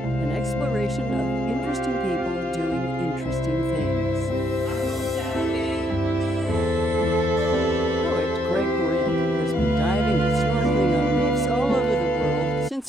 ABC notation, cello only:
X:1
M:3/4
L:1/8
Q:1/4=57
K:C
V:1 name="Cello"
_A,3 G F2 | E2 C2 E2 | A4 G2 | F2 D2 z2 |]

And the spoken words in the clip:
an exploration of interesting people doing interesting things. I'm going diving, yeah. Poet Greg Wrenn has been diving and snorkeling on reefs all over the world since